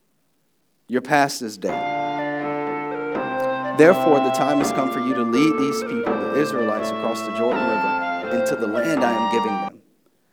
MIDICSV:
0, 0, Header, 1, 6, 480
1, 0, Start_track
1, 0, Key_signature, -1, "minor"
1, 0, Tempo, 485830
1, 1671, Time_signature, 6, 3, 24, 8
1, 9570, End_track
2, 0, Start_track
2, 0, Title_t, "Flute"
2, 0, Program_c, 0, 73
2, 1669, Note_on_c, 0, 81, 60
2, 2354, Note_off_c, 0, 81, 0
2, 2400, Note_on_c, 0, 81, 58
2, 3115, Note_on_c, 0, 84, 58
2, 3129, Note_off_c, 0, 81, 0
2, 3816, Note_off_c, 0, 84, 0
2, 3822, Note_on_c, 0, 84, 56
2, 4551, Note_on_c, 0, 86, 62
2, 4565, Note_off_c, 0, 84, 0
2, 5688, Note_off_c, 0, 86, 0
2, 5998, Note_on_c, 0, 86, 61
2, 6705, Note_on_c, 0, 85, 54
2, 6719, Note_off_c, 0, 86, 0
2, 7420, Note_off_c, 0, 85, 0
2, 7426, Note_on_c, 0, 89, 58
2, 8104, Note_off_c, 0, 89, 0
2, 8143, Note_on_c, 0, 89, 59
2, 8866, Note_on_c, 0, 86, 64
2, 8881, Note_off_c, 0, 89, 0
2, 9570, Note_off_c, 0, 86, 0
2, 9570, End_track
3, 0, Start_track
3, 0, Title_t, "Recorder"
3, 0, Program_c, 1, 74
3, 1672, Note_on_c, 1, 77, 75
3, 2161, Note_on_c, 1, 74, 72
3, 2176, Note_off_c, 1, 77, 0
3, 2393, Note_off_c, 1, 74, 0
3, 2399, Note_on_c, 1, 69, 68
3, 2879, Note_on_c, 1, 72, 62
3, 2894, Note_off_c, 1, 69, 0
3, 2912, Note_on_c, 1, 70, 68
3, 2922, Note_off_c, 1, 72, 0
3, 3118, Note_on_c, 1, 72, 70
3, 3133, Note_off_c, 1, 70, 0
3, 3592, Note_off_c, 1, 72, 0
3, 3598, Note_on_c, 1, 74, 82
3, 3657, Note_off_c, 1, 74, 0
3, 3836, Note_on_c, 1, 76, 89
3, 4550, Note_on_c, 1, 77, 82
3, 4565, Note_off_c, 1, 76, 0
3, 5031, Note_off_c, 1, 77, 0
3, 5035, Note_on_c, 1, 74, 77
3, 5095, Note_off_c, 1, 74, 0
3, 5270, Note_on_c, 1, 70, 73
3, 5313, Note_on_c, 1, 69, 79
3, 5323, Note_off_c, 1, 70, 0
3, 5750, Note_on_c, 1, 72, 59
3, 5765, Note_off_c, 1, 69, 0
3, 5796, Note_on_c, 1, 70, 64
3, 5806, Note_off_c, 1, 72, 0
3, 5990, Note_off_c, 1, 70, 0
3, 5996, Note_on_c, 1, 73, 71
3, 6043, Note_on_c, 1, 72, 77
3, 6052, Note_off_c, 1, 73, 0
3, 6462, Note_off_c, 1, 72, 0
3, 6472, Note_on_c, 1, 74, 82
3, 6705, Note_off_c, 1, 74, 0
3, 6715, Note_on_c, 1, 76, 80
3, 7435, Note_on_c, 1, 82, 79
3, 7450, Note_off_c, 1, 76, 0
3, 7469, Note_on_c, 1, 81, 86
3, 7479, Note_off_c, 1, 82, 0
3, 7901, Note_off_c, 1, 81, 0
3, 7907, Note_on_c, 1, 77, 83
3, 8140, Note_off_c, 1, 77, 0
3, 8149, Note_on_c, 1, 72, 78
3, 8412, Note_off_c, 1, 72, 0
3, 8627, Note_on_c, 1, 76, 62
3, 8671, Note_on_c, 1, 74, 68
3, 8681, Note_off_c, 1, 76, 0
3, 8859, Note_off_c, 1, 74, 0
3, 8864, Note_on_c, 1, 82, 80
3, 9333, Note_off_c, 1, 82, 0
3, 9349, Note_on_c, 1, 79, 83
3, 9570, Note_off_c, 1, 79, 0
3, 9570, End_track
4, 0, Start_track
4, 0, Title_t, "Lute"
4, 0, Program_c, 2, 24
4, 1634, Note_on_c, 2, 57, 45
4, 1646, Note_on_c, 2, 62, 44
4, 1659, Note_on_c, 2, 65, 43
4, 1670, Note_on_c, 2, 50, 47
4, 2344, Note_off_c, 2, 57, 0
4, 2356, Note_on_c, 2, 57, 39
4, 2358, Note_off_c, 2, 62, 0
4, 2366, Note_off_c, 2, 65, 0
4, 2369, Note_on_c, 2, 62, 42
4, 2380, Note_on_c, 2, 65, 46
4, 3074, Note_off_c, 2, 57, 0
4, 3075, Note_off_c, 2, 50, 0
4, 3076, Note_off_c, 2, 62, 0
4, 3080, Note_on_c, 2, 60, 44
4, 3086, Note_off_c, 2, 65, 0
4, 3091, Note_on_c, 2, 64, 45
4, 3104, Note_on_c, 2, 67, 41
4, 3120, Note_on_c, 2, 48, 50
4, 3789, Note_off_c, 2, 60, 0
4, 3800, Note_off_c, 2, 64, 0
4, 3800, Note_on_c, 2, 60, 46
4, 3807, Note_off_c, 2, 67, 0
4, 3811, Note_on_c, 2, 64, 47
4, 3824, Note_on_c, 2, 67, 42
4, 4514, Note_off_c, 2, 60, 0
4, 4516, Note_off_c, 2, 48, 0
4, 4520, Note_off_c, 2, 64, 0
4, 4520, Note_on_c, 2, 62, 49
4, 4526, Note_off_c, 2, 67, 0
4, 4530, Note_on_c, 2, 65, 47
4, 4556, Note_on_c, 2, 46, 51
4, 5935, Note_off_c, 2, 62, 0
4, 5940, Note_off_c, 2, 65, 0
4, 5953, Note_off_c, 2, 46, 0
4, 5959, Note_on_c, 2, 62, 48
4, 5969, Note_on_c, 2, 64, 47
4, 5984, Note_on_c, 2, 69, 46
4, 5995, Note_on_c, 2, 45, 58
4, 6669, Note_off_c, 2, 62, 0
4, 6673, Note_on_c, 2, 61, 47
4, 6675, Note_off_c, 2, 64, 0
4, 6683, Note_off_c, 2, 69, 0
4, 6686, Note_on_c, 2, 64, 50
4, 6699, Note_on_c, 2, 69, 48
4, 7382, Note_off_c, 2, 61, 0
4, 7386, Note_on_c, 2, 60, 44
4, 7388, Note_off_c, 2, 45, 0
4, 7392, Note_off_c, 2, 64, 0
4, 7399, Note_off_c, 2, 69, 0
4, 7401, Note_on_c, 2, 65, 48
4, 7411, Note_on_c, 2, 69, 50
4, 7423, Note_on_c, 2, 41, 54
4, 8093, Note_off_c, 2, 60, 0
4, 8102, Note_off_c, 2, 41, 0
4, 8105, Note_on_c, 2, 60, 47
4, 8109, Note_off_c, 2, 65, 0
4, 8114, Note_off_c, 2, 69, 0
4, 8119, Note_on_c, 2, 65, 47
4, 8131, Note_on_c, 2, 69, 49
4, 8143, Note_on_c, 2, 45, 50
4, 8820, Note_off_c, 2, 60, 0
4, 8821, Note_off_c, 2, 45, 0
4, 8824, Note_on_c, 2, 58, 47
4, 8827, Note_off_c, 2, 65, 0
4, 8833, Note_off_c, 2, 69, 0
4, 8837, Note_on_c, 2, 62, 43
4, 8852, Note_on_c, 2, 67, 46
4, 8862, Note_on_c, 2, 43, 56
4, 9535, Note_off_c, 2, 58, 0
4, 9548, Note_off_c, 2, 62, 0
4, 9555, Note_off_c, 2, 67, 0
4, 9570, Note_off_c, 2, 43, 0
4, 9570, End_track
5, 0, Start_track
5, 0, Title_t, "Cello"
5, 0, Program_c, 3, 42
5, 1675, Note_on_c, 3, 50, 60
5, 3118, Note_on_c, 3, 48, 62
5, 3132, Note_off_c, 3, 50, 0
5, 4540, Note_off_c, 3, 48, 0
5, 4546, Note_on_c, 3, 46, 57
5, 5959, Note_off_c, 3, 46, 0
5, 5992, Note_on_c, 3, 45, 67
5, 7397, Note_off_c, 3, 45, 0
5, 7429, Note_on_c, 3, 41, 63
5, 8140, Note_on_c, 3, 45, 65
5, 8155, Note_off_c, 3, 41, 0
5, 8859, Note_off_c, 3, 45, 0
5, 8865, Note_on_c, 3, 43, 63
5, 9570, Note_off_c, 3, 43, 0
5, 9570, End_track
6, 0, Start_track
6, 0, Title_t, "Frame drum"
6, 1668, Note_on_c, 9, 64, 77
6, 1767, Note_off_c, 9, 64, 0
6, 2393, Note_on_c, 9, 64, 45
6, 2491, Note_off_c, 9, 64, 0
6, 2637, Note_on_c, 9, 64, 45
6, 2736, Note_off_c, 9, 64, 0
6, 3112, Note_on_c, 9, 64, 78
6, 3211, Note_off_c, 9, 64, 0
6, 3831, Note_on_c, 9, 64, 47
6, 3930, Note_off_c, 9, 64, 0
6, 4076, Note_on_c, 9, 64, 46
6, 4175, Note_off_c, 9, 64, 0
6, 4550, Note_on_c, 9, 64, 80
6, 4649, Note_off_c, 9, 64, 0
6, 5270, Note_on_c, 9, 64, 46
6, 5369, Note_off_c, 9, 64, 0
6, 5511, Note_on_c, 9, 64, 44
6, 5610, Note_off_c, 9, 64, 0
6, 5992, Note_on_c, 9, 64, 82
6, 6090, Note_off_c, 9, 64, 0
6, 6707, Note_on_c, 9, 64, 47
6, 6806, Note_off_c, 9, 64, 0
6, 6951, Note_on_c, 9, 64, 45
6, 7050, Note_off_c, 9, 64, 0
6, 7423, Note_on_c, 9, 64, 77
6, 7522, Note_off_c, 9, 64, 0
6, 8146, Note_on_c, 9, 64, 46
6, 8245, Note_off_c, 9, 64, 0
6, 8386, Note_on_c, 9, 64, 46
6, 8485, Note_off_c, 9, 64, 0
6, 8861, Note_on_c, 9, 64, 78
6, 8960, Note_off_c, 9, 64, 0
6, 9570, End_track
0, 0, End_of_file